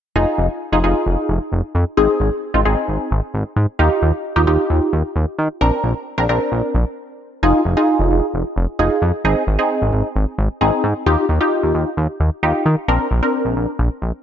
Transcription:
0.16 F1 D#4 F4 G#4
0.38 F1
0.72 F1 D#4 F4 G#4
0.84 F1 D#4 F4 G#4
1.06 F1
1.29 F1
1.52 F1
1.75 F2
1.97 G#1 C4 D#4 G#4
2.20 G#1
2.54 G#1 C4 D#4 F4
2.65 G#1 C4 D#4 G#4
2.88 G#1
3.11 G#1
3.34 G#1
3.56 G#2
3.79 D#2 D#4 F4 G4
4.02 D#2
4.36 D#2 D#4 F4 G4
4.47 D#2 D#4 F4 G4
4.70 D#2
4.93 D#2
5.16 D#2
5.38 D#3
5.61 A#1 C4 D4 A#4
5.84 A#1
6.18 A#1 C4 D4 A#4
6.29 A#1 C4 D4 A#4
6.52 A#1
6.75 A#1
7.43 F1 D#4 F4 G#4
7.65 F1
7.77 D#4 F4 G#4
8.00 F1
8.11 F1
8.34 F1
8.56 F1
8.79 F1 D#4 F4 G#4
9.02 F2
9.25 G#1 C4 D#4 G#4
9.47 G#1
9.59 C4 D#4 G#4
9.82 G#1
9.93 G#1
10.16 G#1
10.38 G#1
10.61 G#1 C4 D#4 G#4
10.84 G#2
11.06 D#2 D#4 F4 G4
11.29 D#2
11.41 D#4 F4 G4
11.63 D#2
11.75 D#2
11.97 D#2
12.20 D#2
12.43 D#2 D#4 F4 G4
12.66 D#3
12.88 A#1 C4 D4 A#4
13.11 A#1
13.23 C4 D4 A#4
13.45 A#1
13.56 A#1
13.79 A#1
14.02 A#1

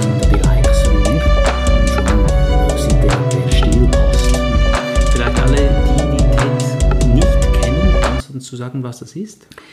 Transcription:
Already playing: B2 C#3 D3 B3 F#4 B4 E5
0.02 closed hi-hat
0.23 B1, kick, closed hi-hat
0.34 cross-stick
0.44 B2, kick, closed hi-hat
0.64 B1 C#5 D5, kick, closed hi-hat
0.85 B1 B4, kick, closed hi-hat
1.05 D5, closed hi-hat
1.26 B1, kick
1.37 C#5
1.46 D5, clap, closed hi-hat
1.67 B1 C#5, kick, closed hi-hat
1.87 closed hi-hat
1.98 cross-stick
2.08 B1 B4, kick, clap, closed hi-hat
2.24 D3
2.28 B1 B3 C#5 F#5, kick, closed hi-hat
2.33 C#3
2.49 B1 B4, kick
2.69 D5, closed hi-hat
2.90 B2 E5, kick, closed hi-hat
3.01 C#5
3.11 B4, clap, closed hi-hat
3.31 closed hi-hat
3.52 B1, kick, closed hi-hat
3.63 cross-stick
3.72 B1, kick, closed hi-hat
3.93 B1 C#5 D5, kick, closed hi-hat
4.13 A1 B4, kick, closed hi-hat
4.19 closed hi-hat
4.24 closed hi-hat
4.29 closed hi-hat
4.34 D5, closed hi-hat
4.54 B1, kick
4.65 C#5
4.75 D5, clap, closed hi-hat
4.95 A1 C#5, kick, closed hi-hat
5.01 closed hi-hat
5.06 closed hi-hat
5.11 closed hi-hat
5.16 closed hi-hat
5.27 cross-stick
5.37 B2 B4, kick, clap, closed hi-hat
5.47 closed hi-hat
5.52 D3
5.57 B1 B3 F#4 C#5 F#5, kick, closed hi-hat
5.62 C#3
5.78 B1 B4, kick
5.98 D5, closed hi-hat
6.19 B2 E5, kick, closed hi-hat
6.29 C#5
6.39 B4, clap, closed hi-hat
6.60 closed hi-hat
6.80 B1, kick, closed hi-hat
6.91 cross-stick
7.01 B2, kick, closed hi-hat
7.21 B1 C#5 D5, kick, closed hi-hat
7.42 B1 B4, kick, closed hi-hat
7.63 D5, closed hi-hat
7.83 B1, kick
7.94 C#5
8.04 D5, clap, closed hi-hat

